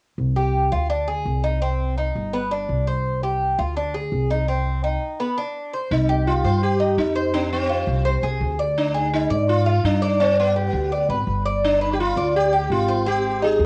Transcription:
0.18 C2
0.36 G4
0.72 D2 F4
0.90 D4
1.08 G#4
1.25 C2
1.44 D#4
1.62 C4
1.98 D#4
2.15 G1
2.33 B3
2.51 D4
2.69 C2
2.87 C5
3.23 G4
3.59 D2 F4
3.77 D4
3.94 G#4
4.12 C2
4.31 D#4
4.48 C4
4.84 D#4
5.20 B3
5.38 D4
5.73 C5
5.91 C2 D#4
6.09 G4
6.27 F4
6.44 G2 C5
6.63 G4
6.80 D#4
6.97 F2 D#4
7.15 C5
7.34 C4 D4
7.52 C4
7.69 F4
7.87 C2
8.05 C5
8.23 C2 G#4
8.41 D2
8.59 D5
8.78 D4
8.94 G#4
9.14 D#4
9.30 G#2 D5
9.49 F4
9.66 F4
9.84 G2 D4
10.02 D5
10.20 C4 D4
10.40 B3
10.56 G4
10.73 D2
10.92 D5
11.09 G#1 B4
11.27 G1
11.46 D5
11.65 D4
11.81 B4
11.93 G4
12.00 F4
12.16 D2 D5
12.36 G4
12.53 G4
12.70 G#1 F4
12.88 C5
13.06 C4 G4
13.42 D#4 G#4
13.59 D#2

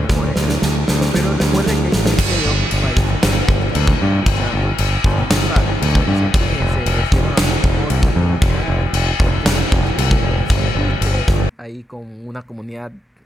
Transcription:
0.09 D2, kick, snare
0.36 D2, snare
0.49 snare
0.62 D2, snare
0.88 D2, snare
1.01 snare
1.14 D2, snare
1.40 D2, snare
1.53 snare
1.66 D2, snare
1.92 A1, snare
2.06 snare
2.19 G1, kick, crash
2.46 G1
2.71 G1, crash
2.97 G1, kick, snare
3.23 G1, snare, crash
3.48 G1, kick
3.75 D2, crash
3.87 kick
4.02 G2
4.26 G1, kick, crash
4.54 G1
4.78 G1, crash
5.04 G1, kick
5.30 G1, snare, crash
5.56 G1, kick
5.82 D2, crash
5.95 kick
6.08 G2
6.34 F1, kick, crash
6.60 F1
6.86 F1, crash
7.12 F1, kick, snare
7.37 F1, snare, crash
7.64 F1, kick
7.90 C2, crash
8.03 kick
8.16 F2
8.42 F1, kick, crash
8.68 F1
8.93 F1, crash
9.20 F1, kick
9.45 F1, snare, crash
9.72 F1, kick
9.98 C2, crash
10.11 kick
10.23 F1
10.50 G1, kick, crash
10.75 G1
11.01 G1, crash
11.28 G1, kick, snare

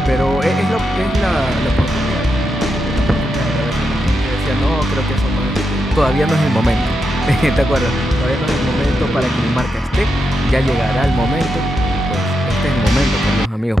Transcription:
Already playing: F#2 C#3 F#3 B3 C#4 F#4 F#5
0.06 F#1 C#4, kick, crash
0.42 F#2 B3, crash
0.62 F#5
0.78 F#1 F#2 C#3 F#3 B3 C#4 F#4, crash
0.98 E5
1.14 D1 D2 A2 D3 E3 A3 D4, kick, crash
1.52 D5, crash
1.70 kick
1.87 D1, crash
2.24 B1, kick, crash
2.61 B0, snare, crash
2.97 kick, crash
3.34 B1, crash
3.71 D1 D2 A2 D3 E3 A3 D4, crash
4.07 G1 G2 D3 G3 B3 D4 G4, kick, crash
4.45 crash
4.63 kick
4.81 G1, crash
5.18 G1, kick, crash
5.55 G1, snare, crash
5.91 G1 A5, kick, crash
6.10 G5
6.28 G2 E5, crash
6.48 A5
6.64 E1 E2 B2 E3 G3 B3 E4 F#5, kick, crash
6.84 E5
7.01 E1 A5, crash
7.21 F#5, snare
7.39 E5, crash
7.56 kick
7.75 E1 B4, crash
8.11 D2, kick, crash
8.48 D1, snare, crash
8.84 kick, crash
9.21 D2 E2 B2 E3 G3 B3 E4, crash
9.58 E1, crash
9.93 F#1 F#2 C#3 F#3 A#3 C#4 F#4, kick, crash
10.31 crash
10.49 kick
10.67 F#1 F#5, crash
11.03 F#1, kick, crash
11.40 F#1, snare, crash
11.77 F#1, kick, crash
12.13 F#2 E5, crash
12.49 F#1 F#2 C#3 F#3 A#3 C#4 F#4 D5, crash
12.86 G1 G2 D3 G3 B3 D4 G4, kick, crash
13.22 G1 G3 B3 D4 G4, crash
13.41 B3 D4 G4

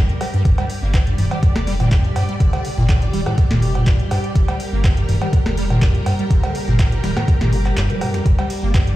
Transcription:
Already playing: G3 G4 A#4
0.09 F2, closed hi-hat
0.21 G3, cross-stick, closed hi-hat, open hi-hat, cowbell
0.34 G2, closed hi-hat
0.45 G1 G2 D5, kick, closed hi-hat
0.58 G3, snare, closed hi-hat, cowbell
0.70 closed hi-hat, open hi-hat
0.82 G1 A#3
0.94 G2, kick, snare, clap, closed hi-hat, cowbell
1.07 G2, closed hi-hat
1.18 D1 G2, closed hi-hat, open hi-hat, mid tom
1.31 G3, snare, closed hi-hat, mid tom, cowbell
1.43 D3, kick, closed hi-hat
1.56 F1, cross-stick, snare, closed hi-hat
1.67 G3, snare, open hi-hat
1.80 A#2, closed hi-hat, mid tom, cowbell
1.91 G1 F2, kick, snare, clap, closed hi-hat
2.04 G2, closed hi-hat
2.16 G2, closed hi-hat, open hi-hat, cowbell
2.29 G3, closed hi-hat
2.40 G1 D3, kick, closed hi-hat
2.53 snare, closed hi-hat, cowbell
2.65 C3, open hi-hat
2.78 G1 A#2, snare
2.89 kick, snare, clap, closed hi-hat, cowbell
3.02 G2, closed hi-hat
3.13 D1 G3, closed hi-hat, open hi-hat, mid tom
3.26 A2, cross-stick, mid tom, cowbell
3.38 D3, kick, closed hi-hat
3.51 F1 A#2, snare, closed hi-hat, mid tom
3.62 C3, closed hi-hat, open hi-hat
3.75 A#2, closed hi-hat, cowbell
3.87 G1 A#2, kick, snare, clap, closed hi-hat
4.00 G2, closed hi-hat
4.11 G2, cross-stick, closed hi-hat, open hi-hat, cowbell
4.24 closed hi-hat
4.35 G1 G2 A#4, kick, closed hi-hat
4.48 G3, snare, closed hi-hat, cowbell
4.60 closed hi-hat, open hi-hat
4.73 G1 A#3
4.84 G2, kick, snare, clap, closed hi-hat, cowbell
4.97 G2, closed hi-hat
5.09 D1 G2, closed hi-hat, open hi-hat, mid tom
5.22 G3, mid tom, cowbell
5.33 D3, kick, closed hi-hat
5.46 F1, cross-stick, snare, closed hi-hat
5.57 G3, closed hi-hat, open hi-hat
5.70 A#2, mid tom, cowbell
5.82 G1, kick, snare, clap, closed hi-hat
5.95 G2, closed hi-hat
6.06 G2, closed hi-hat, open hi-hat, cowbell
6.19 G3, closed hi-hat
6.31 G1 D3, kick, closed hi-hat
6.43 snare, closed hi-hat, cowbell
6.55 C3, open hi-hat
6.68 G1 A#2, snare, closed hi-hat
6.79 A#2, kick, snare, clap, closed hi-hat, cowbell
6.92 G2, closed hi-hat
7.04 D1 G3, snare, closed hi-hat, open hi-hat, mid tom
7.17 A2, cross-stick, snare, closed hi-hat, mid tom, cowbell
7.28 D3, kick, closed hi-hat
7.41 G1 A#2, snare, closed hi-hat, mid tom
7.52 F3, closed hi-hat, open hi-hat
7.65 clap, closed hi-hat, cowbell
7.77 F1 G2, snare, clap, closed hi-hat
7.90 G3, closed hi-hat
8.01 G2, cross-stick, closed hi-hat, open hi-hat, cowbell
8.14 F2, snare, closed hi-hat
8.26 G1 G2 D5, kick, closed hi-hat
8.38 G3, snare, closed hi-hat, cowbell
8.50 closed hi-hat, open hi-hat, ride
8.63 G1 A#3
8.74 G2, kick, snare, clap, closed hi-hat, cowbell
8.87 G2, closed hi-hat

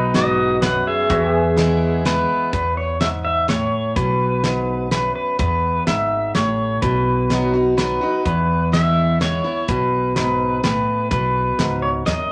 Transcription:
Already playing: B1 B2 D#4 F#4 B4 D#5
0.14 G#2 F#4 D#5, snare, closed hi-hat
0.62 F#2 B4 F#5, snare, closed hi-hat
0.87 G#4 E5
1.10 E2 F#4 B4 E5, kick, closed hi-hat
1.35 G#4
1.56 E3 G#3 B3 E4, snare, closed hi-hat
2.05 E3 G#3 B3 E4 B4, snare, closed hi-hat
2.53 E2 B4, kick, closed hi-hat
2.77 C#5
3.00 G#2 E5, snare, closed hi-hat
3.25 E5
3.48 A2 C#5, snare, closed hi-hat
3.96 B1 B2 B4, kick, closed hi-hat
4.44 G#2, snare, closed hi-hat
4.91 F#2 B4, snare, closed hi-hat
5.16 B4
5.39 E2 B4, kick, closed hi-hat
5.87 G#1 G#2 E5, snare, closed hi-hat
6.34 A1 A2 C#5, snare, closed hi-hat
6.82 B1 B2 B4, kick, closed hi-hat
7.30 F#3 B3 D#4 F#4, snare, closed hi-hat
7.54 D#4 F#4
7.77 F#3 B3 D#4 F#4 B4, snare, closed hi-hat
8.01 D#4 F#4
8.25 E2 B4, kick, closed hi-hat
8.72 E3 G#3 B3 E4 E5, snare, closed hi-hat
9.20 E3 G#3 B3 E4 C#5, snare, closed hi-hat
9.44 B3 E4
9.68 B1 B2 B4, kick, closed hi-hat
10.16 G#2 B4, snare, closed hi-hat
10.63 A2 B4, snare, closed hi-hat
11.11 B1 B2 B4, kick, closed hi-hat
11.59 C#2 G#2, snare, closed hi-hat
11.82 C#5
12.06 D#2 F#2 D#5, snare, closed hi-hat

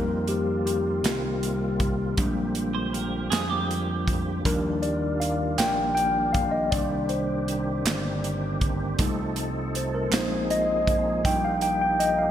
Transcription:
Already playing: F2 D#3 G3 A#3 C4 D#4 F4 A#4
0.28 G4, closed hi-hat
0.66 G4, closed hi-hat
1.04 C2, snare, closed hi-hat
1.43 closed hi-hat
1.80 kick, closed hi-hat
2.17 A#1 D3 F3 G3 G#3 C4 D4 G4, kick, closed hi-hat
2.55 closed hi-hat
2.75 C5
2.93 A#4, closed hi-hat
3.30 F2 G#4, snare, closed hi-hat
3.50 G4
3.71 closed hi-hat
4.08 kick, closed hi-hat
4.45 D#2 D#3 F3 G3 D4 F4 A#4, kick, closed hi-hat
4.82 D5, closed hi-hat
5.20 F5, closed hi-hat
5.58 A#1 G5, snare, clap, closed hi-hat
5.95 G5, closed hi-hat
6.33 F5, kick, closed hi-hat
6.51 D#5
6.71 C2 D#3 A#3 C4 D4 G4 D5, kick, closed hi-hat
7.09 C5, closed hi-hat
7.48 closed hi-hat
7.85 G1, snare, clap, closed hi-hat
8.24 closed hi-hat
8.61 kick, closed hi-hat
8.98 C2 F3 G3 A3 D#4 A4, kick, closed hi-hat
9.36 closed hi-hat
9.75 C5, closed hi-hat
9.95 A#4
10.11 A#1 G#3 A#3 C4 D#4 G#4 C5, snare, clap, closed hi-hat
10.50 D#5, closed hi-hat
10.87 kick, closed hi-hat
11.24 A#1 G3 A#3 D#4 G4 G5, kick, closed hi-hat
11.45 F5
11.61 G5, closed hi-hat
11.81 G5
12.00 D#5, closed hi-hat
12.19 F5

